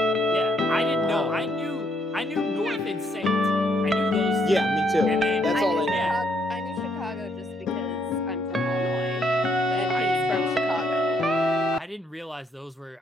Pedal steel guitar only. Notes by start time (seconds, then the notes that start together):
Already playing: E5
0.15 E5
0.59 E5
3.26 D5
3.92 E5
4.12 F#5
4.56 G5
5.22 G5
5.44 B5
5.88 A#5
8.55 C#5
9.22 E5
9.45 F#5
9.90 F#5
10.57 E5
10.78 E5
11.23 E5